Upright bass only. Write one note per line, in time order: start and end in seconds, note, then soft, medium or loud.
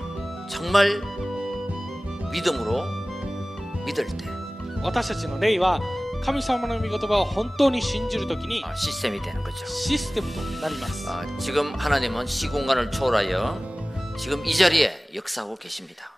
0.01 0.14 E2 medium
0.18 0.32 E2 medium
0.52 0.66 E2 medium
0.68 0.97 G2 medium
1.02 1.16 G2 loud
1.18 1.33 G2 medium
1.53 1.67 G2 medium
1.69 1.98 E2 medium
2.04 2.18 E2 medium
2.21 2.36 E2 medium
2.55 2.69 E2 medium
2.71 3.00 G2 medium
3.06 3.20 G2 medium
3.23 3.38 G2 medium
3.57 3.71 F2 medium
3.73 4.02 E2 medium
4.08 4.22 E2 loud
4.25 4.40 E2 medium
4.59 4.73 E2 medium
4.76 5.05 A1 medium
5.12 5.25 A1 loud
5.27 5.42 A1 medium
5.62 5.75 F#1 medium
5.78 6.07 E1 medium
6.13 6.26 E1 loud
6.29 6.44 E1 medium
6.64 6.78 F#1 medium
6.81 7.09 G1 medium
7.14 7.28 G1 loud
7.31 7.46 G1 medium
7.65 7.79 F1 medium
7.81 8.10 E1 medium
8.15 8.30 E1 loud
8.32 8.48 E1 medium
8.66 8.80 F#1 medium
8.82 9.12 G1 medium
9.18 9.32 G1 medium
9.33 9.49 G1 medium
9.69 9.83 F#1 medium
9.85 10.14 E1 medium
10.20 10.34 E1 loud
10.35 10.51 E1 medium
10.71 10.85 F#1 medium
10.87 11.17 G1 medium
11.22 11.36 G1 medium
11.39 11.54 G1 medium
11.74 11.88 B1 medium
11.90 12.19 E1 medium
12.26 12.39 E1 loud
12.41 12.56 E1 loud
12.76 12.90 E1 medium
12.93 13.22 A1 medium
13.28 13.41 A1 loud
13.44 13.59 A1 medium
13.78 13.92 A1 medium
13.94 14.37 A1 medium
14.45 14.86 A1 medium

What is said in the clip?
정말 믿음으로 믿을 때 私たちの霊は 神様の御言葉を本当に信じるときに 어, 시스템이 되는 거죠. システムとなります 아, 지금 하나님은 시공간을 초월하여 지금 이 자리에 역사하고 계십니다.